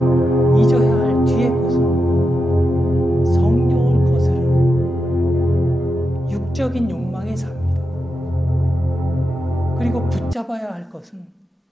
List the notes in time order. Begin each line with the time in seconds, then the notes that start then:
Already playing: F2 C3 C4 F4 G#4
6.11 F2 C3 D#4
7.01 G#4
7.53 F4